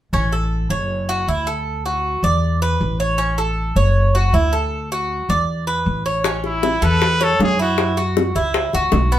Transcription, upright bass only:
0.13 0.66 A1 medium
0.70 1.23 F#1 medium
1.27 2.17 D2 medium
2.23 2.76 E2 medium
2.81 3.70 A1 medium
3.76 4.29 F#1 medium
4.33 5.23 D2 medium
5.29 5.82 E2 medium
5.86 6.76 A1 medium
6.82 7.35 E2 medium
7.39 8.29 F#2 medium
8.35 8.71 C#2 medium
8.73 8.91 C#2 medium
8.93 9.18 B1 medium

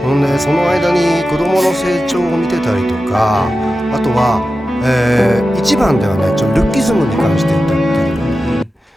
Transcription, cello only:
0.00 0.13 A3 medium
0.11 1.59 D4 loud
1.60 2.12 C#4 loud
2.11 3.16 B3 loud
3.15 4.69 A3 loud
4.67 5.21 B3 medium
5.19 6.18 A3 medium
6.18 7.21 A3 loud
7.20 7.69 C#4 medium
7.69 8.15 C#4 loud
8.19 8.63 B3 medium

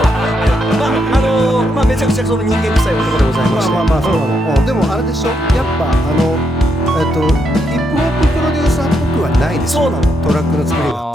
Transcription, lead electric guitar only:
0.05 0.18 A5 loud
0.17 0.25 C5 medium
0.26 0.46 E5 medium
0.38 0.44 C5 loud
0.49 0.61 A4 medium
0.61 0.74 C5 medium
0.74 0.87 A4 medium
0.86 0.94 C4 medium
0.96 1.15 E4 medium
1.08 1.14 C4 medium
1.20 1.85 E4 loud
2.79 2.91 C6 medium
3.00 3.10 C6 medium
3.11 3.18 C6 loud
3.35 3.44 C6 medium
3.45 3.59 C6 medium
3.68 3.79 C6 medium
3.80 3.86 C6 medium
4.04 4.15 C6 medium
4.15 5.46 A5 loud
6.88 7.00 C#6 loud
7.00 7.09 B5 loud
7.11 7.30 F#5 medium
7.22 7.28 B5 medium
7.35 7.48 F#5 medium
7.45 7.57 E5 medium
7.57 7.67 C#5 medium
7.67 7.76 E5 medium
7.78 9.79 D5 loud

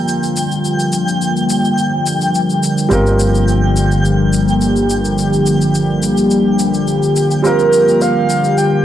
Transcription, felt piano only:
0.00 2.87 G3 medium
0.00 2.87 C4 medium
0.00 2.88 F4 medium
0.00 2.89 A#4 medium
2.89 7.40 G3 medium
2.89 7.40 C4 medium
2.89 7.41 F4 medium
2.93 7.42 A#4 medium
7.42 8.84 G3 medium
7.42 8.84 C4 medium
7.42 8.84 F4 medium
7.46 8.84 A#4 medium

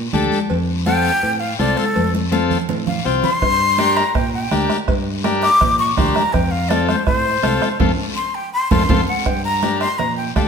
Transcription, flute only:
0.86 1.41 G5 loud
1.40 1.58 F5 medium
1.59 1.79 D5 medium
1.77 2.13 A4 loud
2.87 3.06 F5 medium
3.05 3.22 G5 medium
3.23 3.98 C6 loud
3.97 4.17 A#5 loud
4.15 4.33 G5 medium
4.34 4.69 G5 loud
5.43 5.78 D6 loud
5.79 5.98 C#6 medium
5.97 6.16 C6 medium
6.15 6.34 A#5 loud
6.33 6.52 G5 loud
6.51 6.70 F5 medium
6.69 6.87 D5 medium
6.87 7.05 C5 loud
7.06 7.77 C5 loud
8.16 8.36 C6 medium
8.35 8.52 G5 loud
8.53 8.71 C6 loud
8.71 9.07 C6 medium
9.08 9.28 F#5 loud
9.27 9.44 G5 medium
9.45 9.79 A#5 loud
9.81 10.00 C6 loud
9.98 10.16 A#5 loud
10.17 10.34 G5 medium
10.35 10.41 F5 medium

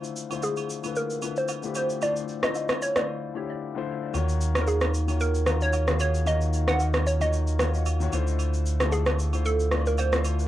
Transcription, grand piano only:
0.00 0.16 D3 medium
0.00 0.16 A3 medium
0.00 0.16 E4 medium
0.00 0.17 F4 medium
0.00 0.17 C5 loud
0.30 0.72 D3 medium
0.30 0.72 A3 medium
0.30 0.72 E4 medium
0.30 0.73 F4 medium
0.30 0.73 C5 medium
0.83 1.15 D3 medium
0.83 1.15 A3 medium
0.83 1.15 E4 medium
0.83 1.16 F4 medium
0.83 1.16 B4 medium
1.21 1.54 D3 medium
1.21 1.54 A3 medium
1.21 1.55 E4 medium
1.21 1.55 F4 medium
1.21 1.55 B4 medium
1.63 1.94 D3 medium
1.63 1.95 A3 medium
1.63 1.95 E4 medium
1.63 1.95 F4 medium
1.63 1.96 G4 medium
2.01 2.34 D3 medium
2.01 2.34 A3 medium
2.01 2.34 E4 medium
2.01 2.35 F4 medium
2.01 2.35 C5 medium
2.42 2.84 D3 medium
2.42 2.84 A3 medium
2.42 2.85 E4 medium
2.42 2.85 F4 medium
2.42 2.85 C5 medium
2.95 3.27 D3 medium
2.95 3.27 A3 medium
2.95 3.28 E4 medium
2.95 3.28 F4 medium
2.95 3.28 C5 medium
3.34 3.67 D3 medium
3.34 3.67 A3 medium
3.34 3.67 E4 medium
3.34 3.68 F4 medium
3.34 3.68 G4 medium
3.75 4.07 D3 medium
3.75 4.07 A3 medium
3.75 4.07 E4 medium
3.75 4.08 F4 medium
3.75 4.08 C5 loud
4.13 4.46 D#3 medium
4.13 4.47 A#3 medium
4.13 4.47 F4 medium
4.13 4.47 F#4 medium
4.13 4.48 C#5 loud
4.54 4.96 D#3 medium
4.54 4.97 A#3 medium
4.54 4.97 F4 medium
4.54 4.97 F#4 medium
4.54 4.98 C#5 medium
5.08 5.39 D#3 medium
5.08 5.40 A#3 medium
5.08 5.40 F4 medium
5.08 5.40 F#4 medium
5.08 5.41 C#5 medium
5.46 5.79 D#3 medium
5.46 5.79 A#3 medium
5.46 5.80 F4 medium
5.46 5.80 F#4 medium
5.46 5.80 A#4 medium
5.87 6.19 D#3 medium
5.87 6.19 A#3 medium
5.87 6.20 F4 medium
5.87 6.20 F#4 medium
5.87 6.20 G#4 medium
6.26 6.59 D#3 medium
6.26 6.59 A#3 medium
6.26 6.59 F4 medium
6.26 6.60 F#4 medium
6.26 6.60 C#5 medium
6.67 7.09 D#3 medium
6.67 7.09 A#3 medium
6.67 7.09 D#4 medium
6.67 7.10 F#4 medium
6.67 7.10 A#4 medium
7.20 7.52 D#3 medium
7.20 7.52 A#3 medium
7.20 7.52 F4 medium
7.20 7.53 F#4 medium
7.20 7.53 C#5 medium
7.59 7.91 D#3 medium
7.59 7.92 A#3 medium
7.59 7.92 F4 medium
7.59 7.92 F#4 medium
7.59 7.93 C#5 medium
8.00 8.12 D#3 medium
8.00 8.12 A#3 medium
8.00 8.12 F4 medium
8.00 8.13 F#4 medium
8.00 8.13 C#5 loud
8.12 8.65 D3 medium
8.12 8.65 A3 medium
8.12 8.66 E4 medium
8.12 8.66 F4 medium
8.12 8.66 C5 loud
8.79 9.21 D3 medium
8.79 9.21 A3 medium
8.79 9.22 E4 medium
8.79 9.22 F4 medium
8.79 8.87 G4 medium
8.88 9.26 A4 medium
9.32 9.64 D3 medium
9.32 9.64 A3 medium
9.32 9.65 E4 medium
9.32 9.65 F4 medium
9.32 9.65 C5 medium
9.71 10.04 D3 medium
9.71 10.04 A3 medium
9.71 10.04 E4 medium
9.71 10.05 F4 medium
9.71 10.05 D5 medium
10.12 10.44 D3 medium
10.12 10.44 A3 medium
10.12 10.44 E4 medium
10.12 10.45 F4 medium
10.12 10.45 C5 medium

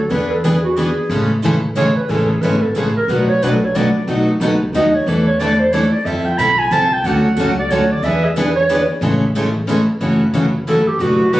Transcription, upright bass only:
0.11 0.90 E2 medium
1.09 1.89 A1 medium
2.09 2.36 A1 medium
2.42 2.70 G#1 medium
2.75 3.03 A1 medium
3.08 3.88 B1 medium
4.07 4.34 B1 medium
4.40 4.69 C#2 medium
4.73 5.02 D#2 medium
5.06 5.86 E2 medium
6.05 6.32 F2 medium
6.39 6.67 B1 medium
6.71 7.00 C2 medium
7.04 7.31 D2 medium
7.37 7.66 C#2 medium
7.71 7.99 D2 medium
8.03 8.82 E2 medium
9.01 9.81 A1 medium
10.01 10.80 F#1 medium
11.00 11.40 F#1 medium

